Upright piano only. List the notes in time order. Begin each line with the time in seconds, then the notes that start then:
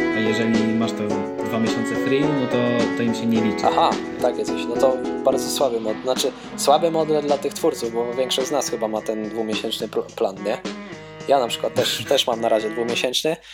Already playing: E3 B3 G#4 B4
0.00 E4 F#4
0.25 B3 E4 G#4
0.53 B3 E4 G#4
0.81 B3 E4 G#4
1.10 C#4 F#4 A4
1.38 C#4 F#4 A4
1.66 C#4 F#4 G#4
1.95 C#4 F#4 B4
2.22 C#4 F#4 A4
2.50 C#4 F#4 A4
2.79 C#4 F#4 A4
3.07 C#4 F#4 A4
3.35 E3 B3 E4 G#4
3.63 B3 E4 B4
3.92 B3 E4 F#4
4.19 B3 E4 G#4
4.47 B3 E4 B4
4.75 B3 E4 F#4
5.03 B3 E4 G#4
5.31 B3 E4 F#4